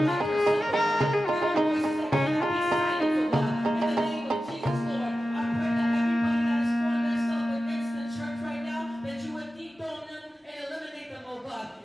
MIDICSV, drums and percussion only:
0, 0, Header, 1, 2, 480
1, 0, Start_track
1, 0, Tempo, 546448
1, 1861, Tempo, 600000
1, 1862, Time_signature, 4, 2, 24, 8
1, 2821, Tempo, 643777
1, 3301, Tempo, 701754
1, 7462, End_track
2, 0, Start_track
2, 0, Title_t, "Frame drum"
2, 302, Note_on_c, 9, 64, 22
2, 389, Note_off_c, 9, 64, 0
2, 418, Note_on_c, 9, 64, 64
2, 506, Note_off_c, 9, 64, 0
2, 651, Note_on_c, 9, 64, 23
2, 739, Note_off_c, 9, 64, 0
2, 885, Note_on_c, 9, 64, 69
2, 973, Note_off_c, 9, 64, 0
2, 1250, Note_on_c, 9, 64, 24
2, 1338, Note_off_c, 9, 64, 0
2, 1374, Note_on_c, 9, 64, 65
2, 1461, Note_off_c, 9, 64, 0
2, 1866, Note_on_c, 9, 64, 79
2, 1946, Note_off_c, 9, 64, 0
2, 2224, Note_on_c, 9, 64, 25
2, 2304, Note_off_c, 9, 64, 0
2, 2339, Note_on_c, 9, 64, 71
2, 2419, Note_off_c, 9, 64, 0
2, 2581, Note_on_c, 9, 64, 22
2, 2661, Note_off_c, 9, 64, 0
2, 2833, Note_on_c, 9, 64, 73
2, 2908, Note_off_c, 9, 64, 0
2, 3184, Note_on_c, 9, 64, 23
2, 3258, Note_off_c, 9, 64, 0
2, 3309, Note_on_c, 9, 64, 63
2, 3377, Note_off_c, 9, 64, 0
2, 3657, Note_on_c, 9, 64, 58
2, 3726, Note_off_c, 9, 64, 0
2, 3774, Note_on_c, 9, 64, 80
2, 3843, Note_off_c, 9, 64, 0
2, 7462, End_track
0, 0, End_of_file